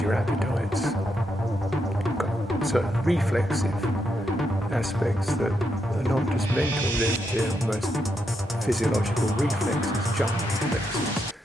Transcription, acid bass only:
0.05 G2
0.17 G#2
0.28 A#2
0.39 G2
0.50 A#2
0.61 G2
0.72 G2
0.84 D3
0.94 G2
1.06 G#2
1.17 A#2
1.28 G2
1.39 A#2
1.50 G2
1.61 G2
1.72 D3
1.83 G2
1.95 G#2
2.05 A#2
2.17 G2
2.28 A#2
2.39 G2
2.50 G2
2.61 D3
2.72 G2
2.84 G#2
2.94 A#2
3.06 G2
3.17 A#2
3.28 G2
3.39 G2
3.50 D3
3.61 G2
3.72 G#2
3.83 A#2
3.95 G2
4.05 A#2
4.17 G2
4.28 G2
4.39 D3
4.50 G2
4.61 G#2
4.72 A#2
4.84 G2
4.94 A#2
5.06 G2
5.16 G2
5.28 D3
5.39 G2
5.50 G#2
5.61 A#2
5.72 G2
5.83 A#2
5.95 G2
6.05 G2
6.17 D3
6.28 G2
6.39 G#2
6.50 A#2
6.61 F2
6.72 D3
6.84 G2
6.94 G1
7.06 G2
7.16 G2
7.28 G#2
7.39 A#2
7.50 G2
7.61 A#2
7.72 G2
7.83 G2
7.95 D3
8.05 G2
8.17 G#2
8.28 A#2
8.39 G2
8.50 A#2
8.61 G2
8.72 G2
8.83 D3
8.94 G2
9.06 G#2
9.16 A#2
9.28 G2
9.39 A#2
9.50 G2
9.61 G2
9.72 D3
9.83 G2
9.95 G#2
10.05 A#2
10.17 G2
10.28 A#2
10.39 G2
10.50 G2
10.61 D3
10.72 G2
10.83 G#2
10.94 A#2
11.06 G2
11.16 A#2
11.28 G2

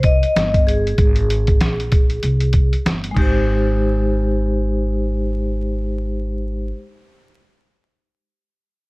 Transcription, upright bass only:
Already playing: C2
0.23 muted upright bass stroke
0.36 G1
0.99 G#1
1.61 A#1
2.23 C2
2.73 muted upright bass stroke
2.85 G1
3.17 G#1

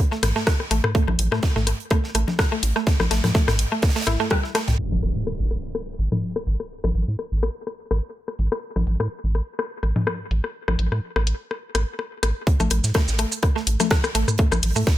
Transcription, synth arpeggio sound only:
0.12 A3
0.36 A3
0.71 A3
0.95 A3
1.32 A3
1.56 A3
1.91 A3
2.15 A3
2.52 A3
2.76 A3
3.11 A3
3.35 A3
3.72 A3
3.96 A3
4.07 E4
4.20 A3
4.31 G3
4.55 A3
12.60 A3
12.95 A3
13.19 A3
13.56 A3
13.80 A3
14.15 A3
14.39 A3
14.76 A3

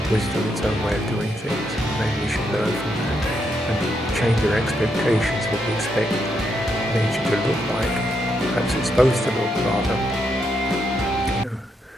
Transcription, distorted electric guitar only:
0.05 C3 G3 C4
0.34 A2 E3
0.63 D3 A3 D4
0.92 A2 E3
1.49 A2 E3 A3
1.78 D3 A3 D4
2.35 G2 D3 G3
2.65 A2 E3 A3
2.93 G2 D3 G3
3.22 E2 B2 E3
3.80 E2 B2 E3
4.09 E2 B2 E3
4.37 E2 B2 E3
4.95 E2 B2 E3
5.24 A2 E3 A3
5.53 A2 E3 A3
6.10 A2 E3 A3
6.39 A2 E3 A3
6.67 A2 E3 A3
7.25 A2 E3 A3
7.54 A2 E3 A3
7.83 G2 D3 G3
8.40 G2 D3 G3
8.69 G2 D3 G3
8.98 G2 D3 G3
9.56 G2 D3 G3
9.84 C3 G3 C4
10.13 C3 G3 C4
10.70 C3 G3 C4
10.98 C3 G3 C4
11.27 C3 G3 C4

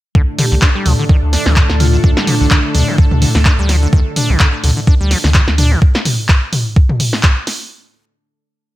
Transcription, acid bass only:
0.15 D3
0.39 D3
0.52 D3
0.62 D4
0.76 G3
0.86 F3
0.99 D3
1.10 D#3
1.33 D4
1.46 D3
1.57 D3
1.80 D3
1.93 D3
2.04 D4
2.17 G3
2.27 F3
2.41 D3
2.51 D#3
2.75 D4
2.88 D3
2.98 D3
3.22 D3
3.35 D3
3.46 D4
3.59 G3
3.69 F3
3.83 D3
3.93 D#3
4.17 D4
4.30 D3
4.40 D3
4.64 D3
4.77 D3
4.88 D4
5.01 G3
5.11 F3
5.24 D3
5.35 D#3
5.58 D4
5.71 D3

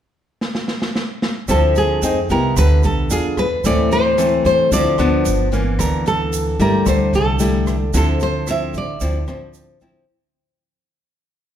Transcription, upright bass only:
1.49 D2
2.02 F2
2.30 C2
2.57 D2
2.84 B1
3.10 E2
3.65 D2
4.45 E2
4.72 D2
4.99 D2
5.26 G1
5.79 D2
6.59 G2
6.87 D2
7.13 C2
7.94 D2
8.74 A1
9.01 D2
9.28 A1

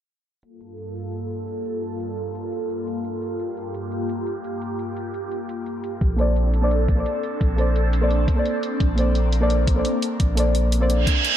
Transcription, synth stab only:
6.16 A#3 A4 C5
6.21 D5
6.62 A#3 A4 C5 D5
6.95 A#3 A4 C5
7.00 D5
7.56 A#3 A4 C5
7.61 D5
8.01 A#3 A4 C5 D5
8.35 A#3 A4 C5
8.39 D5
8.96 A#3 A4 C5
9.00 D5
9.41 A#3 A4 C5 D5
9.74 A#3 A4 C5
9.79 D5
10.35 A#3 A4 C5
10.40 D5
10.80 A#3 A4 C5 D5

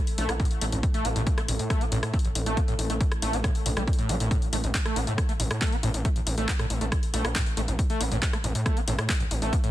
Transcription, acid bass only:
0.18 A3
0.29 C4
0.40 A2
0.61 A3
0.72 A1
0.94 A3
1.05 C4
1.16 A2
1.38 A3
1.48 A1
1.70 A3
1.81 C4
1.92 A2
2.14 A3
2.25 A1
2.46 A3
2.57 C4
2.68 A2
2.90 A3
3.01 A1
3.22 A3
3.33 C4
3.44 A2
3.66 A2
3.77 G3
3.98 A2
4.09 A3
4.20 A2
4.31 A2
4.53 A3
4.64 A1
4.85 A3
4.96 C4
5.07 A2
5.29 A3
5.40 A1
5.61 A3
5.72 C4
5.83 A2
6.05 A3
6.16 A1
6.38 A3
6.48 C4
6.59 A2
6.81 A3
6.92 A1
7.14 A3
7.25 C4
7.35 A2
7.57 A3
7.68 A1
7.90 A3
8.01 C4
8.12 A2
8.33 A3
8.44 A1
8.66 A3
8.77 C4
8.88 A2
9.09 A3
9.20 A1
9.42 A3
9.53 C4
9.64 A2

